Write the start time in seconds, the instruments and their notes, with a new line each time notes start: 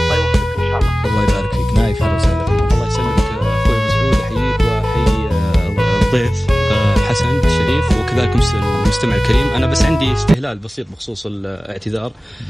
Already playing: clean electric guitar G#4, trumpet B4
0.10 picked electric bass E1, clean electric guitar C#5, hi-hat pedal, open hi-hat
0.34 clean electric guitar B4, kick, snare, hi-hat pedal, open hi-hat
0.56 picked electric bass F#1, clean electric guitar G#4, trumpet B4, hi-hat pedal, open hi-hat
0.80 picked electric bass E1, trumpet G#4, clean electric guitar G#4, kick, hi-hat pedal, open hi-hat
1.04 trumpet B4, clean electric guitar B4, hi-hat pedal, open hi-hat
1.16 picked electric bass G#1
1.28 clean electric guitar C#5, kick, snare, hi-hat pedal, open hi-hat
1.52 picked electric bass B1, clean electric guitar B4, hi-hat pedal, open hi-hat
1.76 clean electric guitar G#4, kick, hi-hat pedal, open hi-hat
1.99 picked electric bass E1, trumpet E4, clean electric guitar C#5, hi-hat pedal, open hi-hat
2.23 clean electric guitar B4, kick, snare
2.47 picked electric bass G#1, clean electric guitar G#4, trumpet G#4, mid tom
2.59 floor tom
2.70 picked electric bass A1, trumpet A4, clean electric guitar A4, kick, splash
2.94 clean electric guitar B4, hi-hat pedal, open hi-hat
3.05 picked electric bass C#2
3.17 clean electric guitar C#5, kick, snare, hi-hat pedal, open hi-hat
3.41 picked electric bass A1, clean electric guitar B4, trumpet C#5, hi-hat pedal, open hi-hat
3.65 picked electric bass A2, clean electric guitar A4, kick, hi-hat pedal, open hi-hat
3.88 picked electric bass A1, clean electric guitar C#5, hi-hat pedal, open hi-hat
4.12 clean electric guitar B4, kick, snare, hi-hat pedal, open hi-hat
4.30 trumpet C#5
4.35 picked electric bass G#1, clean electric guitar A4, trumpet B4, hi-hat pedal, open hi-hat
4.58 picked electric bass A1, trumpet A4, clean electric guitar A4, kick, hi-hat pedal, open hi-hat
4.82 trumpet A4, clean electric guitar B4, hi-hat pedal, open hi-hat
4.95 picked electric bass C#2
5.06 clean electric guitar C#5, kick, snare, hi-hat pedal, open hi-hat
5.30 picked electric bass E2, clean electric guitar B4, hi-hat pedal, open hi-hat
5.54 clean electric guitar A4, kick, hi-hat pedal, open hi-hat
5.77 picked electric bass A1, trumpet B4, clean electric guitar C#5, hi-hat pedal, open hi-hat
6.01 clean electric guitar B4, kick, snare, hi-hat pedal, open hi-hat
6.25 picked electric bass F#1, clean electric guitar A4, hi-hat pedal, open hi-hat
6.48 picked electric bass E1, clean electric guitar G#4, trumpet C#5, kick, hi-hat pedal, open hi-hat
6.73 clean electric guitar B4, hi-hat pedal, open hi-hat
6.84 picked electric bass G#1
6.96 trumpet B4, clean electric guitar C#5, kick, snare, hi-hat pedal, open hi-hat
7.20 picked electric bass E1, clean electric guitar B4, hi-hat pedal, open hi-hat
7.42 picked electric bass E2, clean electric guitar G#4, trumpet B4, kick, hi-hat pedal, open hi-hat
7.67 picked electric bass E1, clean electric guitar C#5, hi-hat pedal, open hi-hat
7.89 trumpet F#4, clean electric guitar B4, kick, snare, hi-hat pedal, open hi-hat
8.14 picked electric bass F#1, clean electric guitar G#4, hi-hat pedal, open hi-hat
8.35 picked electric bass E1, trumpet G#4, clean electric guitar G#4, kick, hi-hat pedal, open hi-hat
8.61 clean electric guitar B4, hi-hat pedal, open hi-hat
8.74 picked electric bass G#1
8.85 trumpet B4, clean electric guitar C#5, kick, snare, hi-hat pedal, open hi-hat
9.09 picked electric bass B1, clean electric guitar B4, hi-hat pedal, open hi-hat
9.33 clean electric guitar G#4, kick, hi-hat pedal, open hi-hat
9.57 picked electric bass E1, trumpet E4, clean electric guitar B4, hi-hat pedal, open hi-hat
9.80 clean electric guitar E4, kick, snare, hi-hat pedal, open hi-hat
10.04 picked electric bass G#1, clean electric guitar F#4, trumpet G#4, hi-hat pedal, open hi-hat
10.28 picked electric bass A1, steel-string acoustic guitar A2 E3 A3 C#4 E4, clean electric guitar A4, trumpet A4, kick, hi-hat pedal, open hi-hat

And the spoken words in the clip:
الله يوفقك إن شاء الله. الله يبارك فيك. نايف هلا وسهلا فيك. الله يسلمك أخوي أبو سعود أحييك وأحيي الضيف حسن الشريف وكذلك المستمع الكريم. أنا بس عندي استهلال بسيط بخصوص الاعتذار.